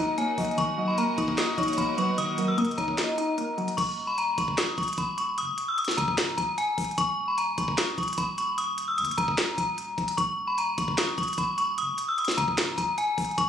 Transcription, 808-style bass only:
Already playing: D#1
0.38 D#1
0.58 D#1
1.18 D#1
1.28 D#1
1.58 D#1
1.78 D#1
2.58 D#2
2.68 D#1
2.78 D#1
2.88 D#1
3.78 D#1
4.38 D#1
4.58 C#1
4.68 D#1
4.78 D#1
4.98 D#1
5.38 F#1
5.48 D#1
5.98 C#1
6.38 D#1
6.78 D#1
6.98 D#1
7.58 D#1
7.98 D#1
8.18 D#1
8.98 D#2
9.08 D#1
9.18 D#1
9.58 D#1
9.98 D#1
10.18 D#1
10.78 D#1
10.98 C#1
11.08 D#1
11.18 D#1
11.38 D#1
11.78 F#1
11.88 D#1
12.38 C#1
12.78 D#1
13.18 D#1
13.38 D#1

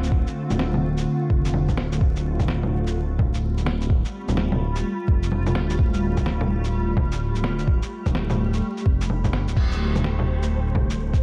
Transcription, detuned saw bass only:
Already playing: D1
0.50 D1
1.30 F1
1.77 D1
2.01 D1
4.28 D1
5.08 F1
5.55 D1
5.79 D1
8.06 D1
8.86 F1
9.33 G1
9.47 D1
9.56 D1

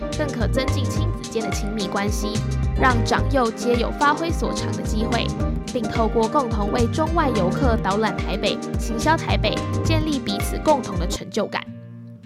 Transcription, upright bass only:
0.12 A#1
0.40 A#1
0.68 G2
0.96 G#1
2.35 C2
2.91 G#1
3.18 G#1
4.57 G#2
4.85 D#2
5.13 C2
5.28 D#2
5.40 D#2
6.79 G2
7.35 D#2
7.63 D#2
9.02 A#1
9.29 A#1
9.57 G2
9.85 G#1

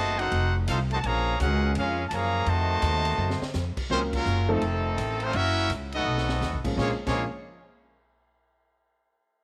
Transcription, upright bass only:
Already playing: F#1
0.32 F1
0.68 C2
1.04 A#1
1.40 C#2
1.76 F2
2.11 F#2
2.46 F2
2.82 D#2
3.18 F#2
3.41 muted upright bass stroke
3.54 F2
3.77 muted upright bass stroke
3.90 C#2
4.25 F#1
4.61 F1
4.97 A1
5.34 F#1
5.69 C#2
6.05 B1
6.40 D#2
6.53 B1
6.64 A1
6.77 A#1
7.06 A#1

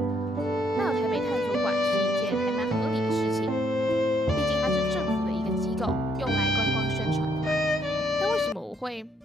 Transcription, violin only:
0.39 A4
1.15 B4
1.55 D5
2.33 B4
2.72 A4
3.50 C5
4.29 D5
6.28 G5
7.45 D#5
7.84 D5

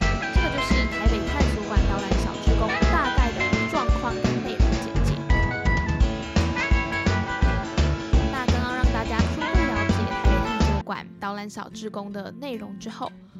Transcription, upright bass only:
0.00 F#1
0.21 muted upright bass stroke
0.35 E1
0.57 G#1
0.70 B1
0.92 muted upright bass stroke
1.05 C#2
1.27 D2
1.40 C#2
1.62 muted upright bass stroke
1.77 E1
1.97 muted upright bass stroke
2.11 A1
2.32 muted upright bass stroke
2.47 G#1
2.68 muted upright bass stroke
2.82 B1
3.03 muted upright bass stroke
3.18 D2
3.38 F#2
3.53 A2
3.74 muted upright bass stroke
4.10 B2
4.24 B2
4.45 muted upright bass stroke
4.60 A1
4.81 muted upright bass stroke
4.95 F#1
5.17 muted upright bass stroke
5.30 E1
5.65 G#1
5.86 muted upright bass stroke
6.00 A1
6.22 C#2
6.37 E2
6.58 muted upright bass stroke
6.72 F#2
6.93 F#2
7.07 F#2
7.29 muted upright bass stroke
7.43 A1
7.65 muted upright bass stroke
7.78 D2
8.00 muted upright bass stroke
8.13 C#2
8.35 muted upright bass stroke
8.49 E2
8.70 muted upright bass stroke
8.84 A1
9.05 C#2
9.19 E2
9.41 muted upright bass stroke
9.55 F#2
9.76 F#2
9.90 F#2
10.13 muted upright bass stroke
10.25 A1
10.47 muted upright bass stroke
10.61 D2

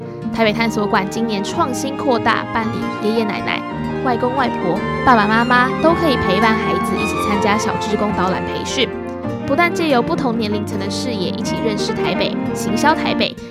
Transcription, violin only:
Already playing: A#4
0.42 C6
0.60 A#5
0.98 G#5
1.16 G5
1.33 A#5
1.53 G#5
1.71 G5
1.90 G#5
2.45 C6
2.63 D6
2.81 C6
2.99 G#5
3.16 A#5
3.34 G#5
3.52 C6
3.70 A#5
3.89 G#5
4.07 A#5
4.61 C6
4.69 A#5
4.78 C6
5.14 D#6
5.32 F6
5.51 D#6
5.61 D6
5.70 C6
5.79 D#6
5.88 C#6
6.16 C6
6.25 C#6
6.34 C#6
6.42 C6
6.52 C#6
6.60 C#6
6.97 D#6
7.15 D6
7.33 A#5
7.51 C6
7.62 A#5
7.70 A5
7.90 F5
8.09 A5
9.24 D5
9.43 D#5
9.60 F5
9.70 G5
9.79 F5
9.87 D#5
9.97 D5
10.15 C5
10.34 A#4
10.52 D#5
10.70 D5
11.42 D#5
11.78 G5
11.87 A5
11.97 G5
12.05 F5
12.14 D#5
12.31 C5
12.49 A#4
12.67 D#5
12.86 D5

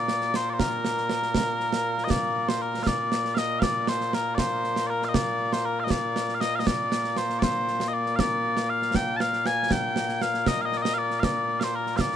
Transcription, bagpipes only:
Already playing: A#2 A#3 D5
0.36 C5
0.50 C5 D5
0.59 A#4
2.04 D#5
2.11 D5
2.49 C5
2.62 A#4
2.83 F5
2.87 D5
3.35 D#5 F5
3.59 D5 F5
3.89 C5
4.14 A#4
4.35 C5 D5
4.87 A#4 D5
5.05 F5
5.09 D#5
5.15 D5
5.53 C5
5.65 A#4
5.80 F5
5.84 D#5
5.91 D5
6.35 F5
6.41 D#5
6.55 D#5 F5
6.67 D5
7.17 C5
7.39 C5 D5
7.88 D#5
7.94 D5
8.16 F5
8.20 D5
8.70 F5
8.96 G5
9.17 F5 A5
9.46 G#5
9.72 G5
10.22 F5
10.48 D#5
10.61 D#5 F5
10.77 D5
10.82 D#5
10.94 F5
10.98 D5
11.20 F5
11.24 D5
11.60 C5 F5
11.75 A#4
11.97 F5
12.01 D5

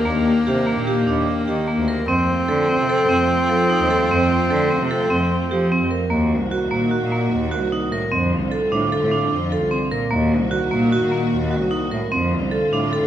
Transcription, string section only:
Already playing: D#3 D4 G4
2.10 F3 A3 F4
6.12 D#3 A#3 F#4
8.12 D3 C4 F4
10.11 D#3 A#3 F#4
12.13 D3 C4 F4

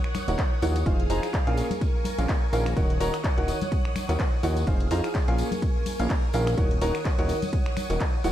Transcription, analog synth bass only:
0.28 D#1
0.62 D#2
0.86 F1
1.10 F1
1.47 A#1
2.19 A#1
2.53 A#1
2.77 D#1
3.00 D#1
3.38 D#1
4.09 D#2
4.43 D#2
4.67 F1
4.91 F2
5.28 A#1
6.00 A#1
6.34 A#1
6.58 D#1
6.81 D#1
7.19 D#1
7.90 D#1
8.24 D#1

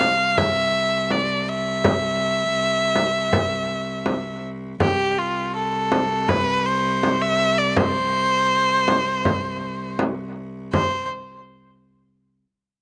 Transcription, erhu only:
Already playing: F5
0.38 E5
1.12 D5
1.48 E5
4.81 G4
5.19 F4
5.56 A4
6.29 B4
6.66 C5
7.22 E5
7.58 D5
7.77 C5
10.73 C5

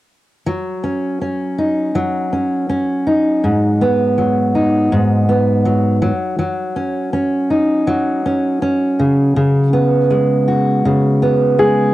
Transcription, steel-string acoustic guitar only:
0.46 F#3
0.84 C#4
1.21 C#4
1.58 D#4
1.95 F#3
2.33 C#4
2.69 C#4
3.07 D#4
3.44 G#2
3.81 B3
4.18 F#3
4.55 D#4
4.92 G#2
5.29 B3
5.65 F#3
6.02 F#3
6.39 F#3
6.76 C#4
7.13 C#4
7.50 D#4
7.87 F#3
8.26 C#4
8.62 C#4
8.99 C#3
9.36 C#3
9.73 B3
10.10 G#3
10.48 F#4
10.85 C#3
11.22 B3
11.58 G#3

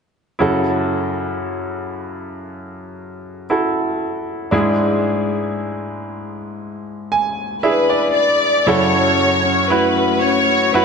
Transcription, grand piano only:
0.39 F#2 C#3 E4 F#4 A4
3.50 E4 F#4 A4
4.51 G#2 G#3 D4 E4 G#4
7.12 G#5
7.63 D4 E4 G#4 E5
7.90 D5
8.67 F#2 C#3 E4 F#4 A4
9.70 E4 F#4 B4
10.74 E4 F#4 B4

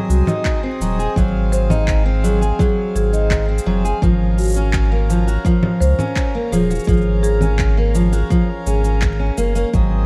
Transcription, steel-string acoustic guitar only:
Already playing: F#3
0.27 D#4
0.63 C4
0.81 F#3
0.99 G#4
1.17 F#3
1.70 D#4
2.06 C4
2.24 F#3
2.41 G#4
2.60 F#3
3.13 D#4
3.49 C4
3.66 F#3
3.85 G#4
4.03 F3
4.56 C#4
4.92 A#3
5.10 F3
5.27 F#4
5.45 F3
5.99 C#4
6.35 A#3
6.52 F3
6.70 F#4
6.88 F3
7.41 C#4
7.77 A#3
7.95 F3
8.12 F#4
8.30 F3
8.67 C#4
8.84 C#4
9.19 C#4
9.37 A#3
9.55 A#3
9.73 F#3

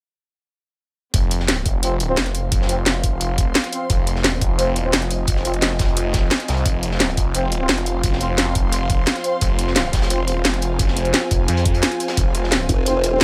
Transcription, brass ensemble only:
1.83 C4 F4 C5
2.09 C4 F4 C5
2.69 C4 F4 C5
3.72 C4 F4 C5
4.59 C4 F4 C5
4.85 C4 F4 C5
5.45 C4 F4 C5
7.35 C4 F4 C5
7.60 C4 F4 C5
8.21 C4 F4 C5
9.24 C4 F4 C5
10.10 C4 F4 C5
12.86 C4 F4 C5
13.12 C4 F4 C5

